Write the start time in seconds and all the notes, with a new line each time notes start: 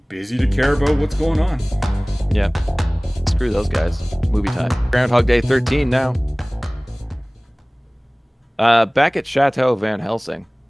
0.39 G2, kick, closed hi-hat
0.51 closed hi-hat
0.63 G1, clap, open hi-hat
0.75 G1, closed hi-hat
0.87 G2, kick, clap, closed hi-hat
1.11 G1, open hi-hat
1.23 G1, closed hi-hat
1.35 G2, kick, closed hi-hat
1.48 closed hi-hat
1.59 G1, open hi-hat
1.71 G1, closed hi-hat
1.83 G2, kick, clap, closed hi-hat
1.94 closed hi-hat
2.07 G1, open hi-hat
2.19 G1, closed hi-hat
2.31 E2, kick, closed hi-hat
2.43 closed hi-hat
2.55 E1, kick, clap, open hi-hat
2.67 E1, closed hi-hat
2.79 E2, kick, clap, closed hi-hat
3.03 E1, open hi-hat
3.15 E1, closed hi-hat
3.27 E2, kick, clap, closed hi-hat
3.39 open hi-hat
3.51 E1, open hi-hat
3.63 E1, closed hi-hat
3.75 E2, kick, clap, closed hi-hat
3.88 closed hi-hat
3.99 E1, open hi-hat
4.11 E1, closed hi-hat
4.23 B1, kick, closed hi-hat
4.35 closed hi-hat
4.47 B2, clap, open hi-hat
4.59 B2, closed hi-hat
4.71 B1, kick, clap, closed hi-hat
4.95 B2, open hi-hat
5.07 B2, closed hi-hat
5.19 B1, kick, closed hi-hat
5.32 closed hi-hat
5.42 B2, open hi-hat
5.55 B2, closed hi-hat
5.67 B1, kick, clap, closed hi-hat
5.79 closed hi-hat
5.91 B2, open hi-hat
6.03 B2, closed hi-hat
6.15 D2, kick, closed hi-hat
6.28 closed hi-hat
6.39 A1, kick, clap, open hi-hat
6.51 A1, closed hi-hat
6.63 D2, kick, clap, closed hi-hat
6.87 A1, open hi-hat
6.99 A1, closed hi-hat
7.10 D2, kick, clap, closed hi-hat
7.23 open hi-hat
7.35 A1, open hi-hat
7.47 A1, closed hi-hat
7.59 D2, kick, clap, closed hi-hat
7.71 closed hi-hat
7.83 A1, open hi-hat
7.95 A1, closed hi-hat